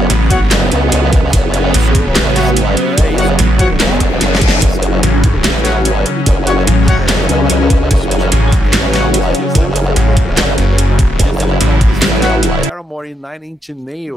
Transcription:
Already playing: analog synth pad C#3 F#3 B3
0.10 detuned saw bass A1, closed hi-hat
0.30 brass ensemble F#4 C#5 F#5, kick, closed hi-hat
0.51 wobble bass F#1, snare, clap, closed hi-hat
0.72 wobble bass C#2, closed hi-hat
0.92 wobble bass C#2, closed hi-hat
1.13 kick, closed hi-hat
1.33 wobble bass F#1, kick, closed hi-hat
1.54 closed hi-hat
1.74 detuned saw bass A1, closed hi-hat
1.95 kick, closed hi-hat
2.15 wobble bass A1, snare, clap, closed hi-hat
2.36 brass ensemble F#4 C#5 F#5, snare, closed hi-hat
2.57 wobble bass G#1, closed hi-hat
2.77 closed hi-hat
2.98 wobble bass F#1, kick, closed hi-hat
3.18 brass ensemble F#4 C#5 F#5, closed hi-hat
3.39 detuned saw bass A1, closed hi-hat
3.59 brass ensemble F#4 C#5 F#5, kick, closed hi-hat
3.80 wobble bass F#1, snare, clap, closed hi-hat, reverse cymbal
4.00 kick, closed hi-hat
4.21 wobble bass F#1, snare, closed hi-hat
4.35 snare
4.41 kick, closed hi-hat
4.48 snare
4.62 wobble bass F#1, analog synth pad C#4, kick, closed hi-hat
4.83 closed hi-hat
5.03 detuned saw bass A1, closed hi-hat
5.24 kick, closed hi-hat
5.44 wobble bass A1, snare, clap, closed hi-hat
5.65 brass ensemble F#4 C#5 F#5, snare, closed hi-hat
5.85 wobble bass G#1, closed hi-hat
6.06 closed hi-hat
6.26 wobble bass F#1, kick, closed hi-hat
6.47 brass ensemble F#4 C#5 F#5, closed hi-hat
6.67 detuned saw bass A1, closed hi-hat
6.88 brass ensemble F#4 C#5 F#5, kick, closed hi-hat
7.08 wobble bass F#1, snare, clap, closed hi-hat
7.29 wobble bass C#2, closed hi-hat
7.50 wobble bass C#2, closed hi-hat
7.70 kick, closed hi-hat
7.91 wobble bass F#1, kick, closed hi-hat
8.11 closed hi-hat
8.32 detuned saw bass A1, closed hi-hat
8.52 kick, closed hi-hat
8.73 wobble bass A1, snare, clap, closed hi-hat
8.93 brass ensemble F#4 C#5 F#5, snare, closed hi-hat
9.14 closed hi-hat
9.35 closed hi-hat
9.55 wobble bass F#1, kick, closed hi-hat
9.76 closed hi-hat
9.96 detuned saw bass A1, closed hi-hat
10.17 kick, closed hi-hat
10.37 wobble bass G1, snare, clap, closed hi-hat
10.58 detuned saw bass F#1, closed hi-hat
10.78 closed hi-hat
10.99 kick, closed hi-hat
11.19 wobble bass F#1, analog synth pad E4, kick, closed hi-hat
11.40 closed hi-hat
11.61 detuned saw bass A1, closed hi-hat
11.81 kick, closed hi-hat
12.02 wobble bass A1, snare, clap, closed hi-hat
12.22 brass ensemble F#4 C#5 F#5, snare, closed hi-hat
12.43 closed hi-hat
12.63 closed hi-hat

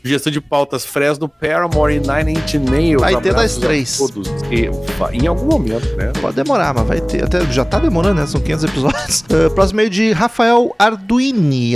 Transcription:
1.71 upright bass G#1, harp A#2 B2 D#3 F#3, vibraphone B4, kick, closed hi-hat, shaker
1.91 shaker
2.03 vibraphone D#5, closed hi-hat, shaker
2.21 kick, shaker
2.35 snare, closed hi-hat, shaker
2.53 shaker
2.65 upright bass G#1, harp A#2 B2 D#3 F#3, horn section F#4 G#4 B4, vibraphone D#5, kick, closed hi-hat
2.85 shaker
2.99 horn section F#4 G#4 B4, kick, closed hi-hat, shaker
3.15 muted upright bass stroke, shaker
3.30 upright bass G#1, vibraphone B4, kick, closed hi-hat
3.47 shaker
3.62 snare, closed hi-hat, shaker
3.78 shaker
3.92 closed hi-hat, shaker
4.11 shaker
4.24 upright bass F#1, harp C#3 E3 G#3 A#3, vibraphone A#4, closed hi-hat, shaker
4.43 snare, shaker
4.56 vibraphone C#5, kick, closed hi-hat, shaker
4.73 shaker
4.87 snare, closed hi-hat, shaker
5.05 shaker
5.18 upright bass G#1, harp C#3 E3 G#3 A#3, vibraphone C#5, kick, closed hi-hat
5.38 shaker
5.51 kick, closed hi-hat, shaker
5.68 muted upright bass stroke, shaker
5.82 upright bass A#1, vibraphone A#4, kick, closed hi-hat
6.00 kick, shaker
6.14 snare, closed hi-hat, shaker
6.31 shaker
6.45 closed hi-hat, shaker
6.64 upright bass G1, shaker
6.76 upright bass G#1, harp A#2 B2 D#3 F#3, vibraphone B4, kick, closed hi-hat, shaker
6.96 shaker
7.08 vibraphone D#5, closed hi-hat, shaker
7.26 kick, shaker
7.40 snare, closed hi-hat, shaker
7.58 shaker
7.70 upright bass G#1, harp A#2 B2 D#3 F#3, horn section F#4 G#4 B4, vibraphone D#5, kick, closed hi-hat
7.90 shaker
8.04 horn section F#4 G#4 B4, kick, closed hi-hat, shaker
8.20 muted upright bass stroke, shaker
8.35 upright bass G#1, vibraphone B4, kick, closed hi-hat
8.52 shaker
8.67 snare, closed hi-hat, shaker
8.83 shaker
8.97 closed hi-hat, shaker
9.16 shaker
9.29 upright bass F#1, harp C#3 E3 G#3 A#3, vibraphone A#4, closed hi-hat, shaker
9.49 shaker
9.61 vibraphone C#5, kick, closed hi-hat, shaker

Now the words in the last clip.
Gestão de pautas Fresno, Paramore e Nine Inch Nails. Vai ter das três. Todos. E em algum momento, né? Pode demorar, mas vai ter. Até já tá demorando, né? São 500 episódios. Ah, próximo meio de Rafael Arduini.